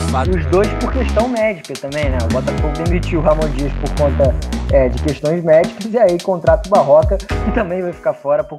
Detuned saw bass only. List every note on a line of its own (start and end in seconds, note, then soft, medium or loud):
0.00 0.50 E2 loud
0.53 0.90 G#1 loud
0.92 1.18 C#2 loud
2.02 2.29 E2 loud
2.86 3.12 G#1 loud
3.14 3.68 F#1 loud
3.69 3.95 F#1 loud
3.97 4.39 D#2 medium
4.42 4.95 B1 loud
4.97 5.06 D#2 loud
7.31 7.56 G#1 medium